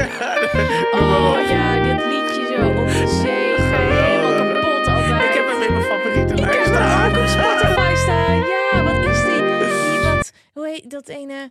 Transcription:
0.36 soprano saxophone D5
0.53 fretless electric bass D#2, soprano saxophone C5
0.70 soprano saxophone A#4
0.98 fretless electric bass D#2, synth keys A#3 D4 D#4 F4 G4
1.18 fretless electric bass D#2
1.35 soprano saxophone G4
1.48 fretless electric bass A#1, synth keys A#3 D4 D#4 F4 G4
1.61 synth keys A#3 D#4
1.65 synth keys F4 G4
1.82 fretless electric bass D#2
1.98 soprano saxophone D#5
2.55 synth keys G#3 C4, soprano saxophone D5
2.61 fretless electric bass F1, synth keys D#4 F4 G4, soprano saxophone C5
2.94 soprano saxophone A#4
3.12 fretless electric bass F2
3.26 soprano saxophone C5
3.56 fretless electric bass F1, synth keys G#3 C4 D#4 F4 G4
3.76 fretless electric bass F1
3.90 fretless electric bass F1, soprano saxophone D5
4.06 synth keys G#3 C4 D#4 F4 G4
4.19 synth keys G#3 C4 D#4, soprano saxophone D#5
4.23 synth keys F4 G4
4.55 soprano saxophone D#5
4.87 fretless electric bass F1
5.05 fretless electric bass D#2
5.20 soprano saxophone C5
5.52 soprano saxophone A#4
5.69 fretless electric bass F2
5.84 soprano saxophone C5
6.14 fretless electric bass F1, synth keys G#3 C4 D#4 F4 G4
6.34 fretless electric bass F1
6.48 soprano saxophone D5
6.64 fretless electric bass C2, synth keys G#3 C4 D#4 F4 G4
6.77 synth keys G#3 C4 D#4
6.81 synth keys F4 G4, soprano saxophone D#5
7.13 soprano saxophone D#5
7.63 fretless electric bass F1
7.77 fretless electric bass F1, soprano saxophone C5
8.10 soprano saxophone A#4
8.27 fretless electric bass F2
8.42 soprano saxophone C5
8.72 fretless electric bass F1, synth keys G3 A#3 D4 F4 G4
8.92 fretless electric bass F1
9.06 fretless electric bass F1, soprano saxophone D5
9.22 synth keys G3 A#3 D4 F4 G4
9.35 synth keys D3 G3 A#3
9.39 synth keys F4 G4, soprano saxophone D#5
9.71 soprano saxophone D5
10.03 fretless electric bass F1

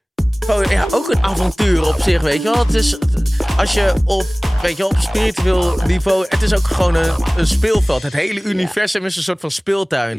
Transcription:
0.18 fm bass A1, kick, closed hi-hat, cabasa
0.33 closed hi-hat, cabasa
0.42 soft synth lead A4, cross-stick, open hi-hat, cabasa
0.57 soft synth lead A4, closed hi-hat, cabasa
0.66 wobble bass G1, kick, clap, closed hi-hat, cabasa
0.80 soft synth lead G4, clap, closed hi-hat
0.89 soft synth lead E4, open hi-hat, cabasa
1.04 soft synth lead E4, closed hi-hat, cabasa
1.13 wobble bass A1, kick, closed hi-hat, cabasa
1.28 closed hi-hat, cabasa
1.37 open hi-hat, cabasa
1.51 closed hi-hat, cabasa
1.60 kick, clap, closed hi-hat, cabasa
1.75 wobble bass C2, cabasa
1.84 open hi-hat, cabasa
1.99 wobble bass A1, cabasa
2.08 kick, cross-stick, closed hi-hat, cabasa
2.22 closed hi-hat, cabasa
2.31 soft synth lead D4, cross-stick, open hi-hat, cabasa
2.46 soft synth lead D4, closed hi-hat, cabasa
2.55 kick, clap, closed hi-hat, cabasa
2.69 fm bass A1, soft synth lead D4, closed hi-hat, cabasa
2.78 soft synth lead D4, open hi-hat, cabasa
2.93 closed hi-hat, cabasa
3.02 kick, closed hi-hat, cabasa
3.17 fm bass A1, closed hi-hat, cabasa
3.26 open hi-hat, cabasa
3.40 wobble bass A1, closed hi-hat, cabasa
3.49 kick, clap, closed hi-hat, cabasa
3.65 cabasa
3.73 wobble bass A1, open hi-hat, cabasa
3.88 cabasa
3.97 fm bass A1, kick, closed hi-hat, cabasa
4.11 closed hi-hat, cabasa
4.20 cross-stick, open hi-hat, cabasa
4.35 closed hi-hat, cabasa
4.44 wobble bass G1, kick, clap, closed hi-hat, cabasa
4.58 clap, closed hi-hat
4.67 open hi-hat, cabasa
4.82 closed hi-hat, cabasa
4.91 wobble bass A1, kick, closed hi-hat, cabasa
5.06 closed hi-hat, cabasa
5.15 open hi-hat, cabasa
5.29 closed hi-hat, cabasa
5.38 kick, clap, closed hi-hat, cabasa
5.53 wobble bass C2, cabasa
5.62 open hi-hat, cabasa
5.77 wobble bass A1, cabasa
5.86 kick, cross-stick, closed hi-hat, cabasa
6.00 closed hi-hat, cabasa
6.09 cross-stick, open hi-hat, cabasa
6.24 closed hi-hat, cabasa
6.33 kick, clap, closed hi-hat, cabasa
6.47 fm bass A1, closed hi-hat, cabasa
6.56 open hi-hat, cabasa
6.71 wobble bass C2, closed hi-hat, cabasa
6.80 kick, closed hi-hat, cabasa
6.95 closed hi-hat, cabasa
7.04 open hi-hat, cabasa
7.18 wobble bass A1, closed hi-hat, cabasa
7.27 kick, clap, closed hi-hat, cabasa
7.42 fm bass A1, cabasa
7.51 fm bass C2, open hi-hat, cabasa
7.66 cabasa
7.75 fm bass A1, kick, crash

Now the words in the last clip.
Gewoon, ja, ook een avontuur op zich, weet je wel. Het is, als je op, weet je op spiritueel niveau... Het is ook gewoon een, een speelveld. Het hele universum is een soort van speeltuin.